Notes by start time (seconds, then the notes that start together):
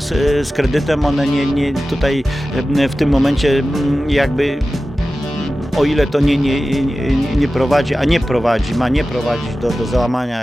Already playing: D1
0.01 F#4 A4 D5
0.14 A1 A2, kick, snare
0.24 D1 D2 F#4 A4 D5, kick, closed hi-hat
0.50 F#4 A4 D5
0.63 D1 D2, kick
0.75 D1 D2 F#4 A4 D5, snare, closed hi-hat
1.01 E1 E2 F#4 A4 D5, kick
1.11 D2 D3
1.26 F#4 A4 D5, closed hi-hat
1.50 D1 D2 F#4 A4 D5 F#5
1.74 E1 E2 F#4 A4 D5 A5, snare, closed hi-hat
2.00 F#1 F#2 F#4 A4 D5, kick
2.13 muted fingered electric bass stroke, muted distorted electric guitar stroke
2.24 D1 D2 F#4 A4 D5, kick, closed hi-hat
2.50 G1 G2 F#4 A4 D5
2.63 D1 D2
2.75 D1 D2 F#4 A4 C5, snare, closed hi-hat
2.87 D1 D2
3.00 D1 D2 F#4 A4 D5
3.12 A1 A2, kick
3.24 F#4 A4 C5, closed hi-hat
3.37 E1 E2, kick
3.49 F#4 A4 D5
3.73 F#4 A4 C5, snare, closed hi-hat
3.87 D1 D2
3.99 F#4 A4 D5
4.11 A1 A2, kick
4.22 D1 F#4 A4 D5, kick, closed hi-hat
4.26 D2
4.48 F#4 A4 D5
4.60 D1 D2, kick
4.72 D1 F#4 A4 D5, snare, closed hi-hat
4.76 D2
4.97 E1 E2 F#4 A4 D5, kick
5.10 D2 D3
5.22 F#4 A4 D5, closed hi-hat
5.47 D1 D2 F#4 A4 D5
5.61 snare
5.72 E1 E2 F#4 A4 D5 A5, snare, closed hi-hat
5.96 F#1 F#2 F#4 A4 B4, kick
6.09 muted fingered electric bass stroke, muted distorted electric guitar stroke
6.20 D1 D2 F#4 A4 D5, kick, closed hi-hat
6.45 G1 G2 F#4 A4 D5
6.58 D1 D2
6.71 D1 D2 F#4 A4 D5, snare, closed hi-hat
6.83 D1 D2
6.97 D1 D2 F#4 A4 E5
7.09 A1 A2, kick
7.22 F#4 A4 D5, closed hi-hat
7.34 E1 E2, kick
7.48 F#4 A4 B4
7.59 snare
7.71 F#4 A4 D5, snare, closed hi-hat
7.83 D1 D2
7.98 F#4 A4 D5
8.09 A1 A2, kick
8.21 D1 D2 F#4 A4 B4, kick, closed hi-hat
8.46 F#4 A4 D5
8.58 D1 D2, kick
8.71 D1 D2 F#4 A4 D5, snare, closed hi-hat
8.95 E1 E2 F#4 A4 D5 B5, kick
9.08 D2 D3
9.21 F#4 A4 D5 A5, closed hi-hat
9.45 D1 D2 F#4 A4 D5 F#5
9.69 E1 E2 F#4 A4 B4 F#5, snare, closed hi-hat
9.95 F#1 F#2 F#4 A4 D5 E5, kick
10.07 muted distorted electric guitar stroke, muted fingered electric bass stroke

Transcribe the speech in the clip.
z, z kredytem, one nie, nie tutaj w tym momencie jakby o ile to nie, nie, nie, nie, prowadzi, a nie prowadzi, ma nie prowadzić do, do załamania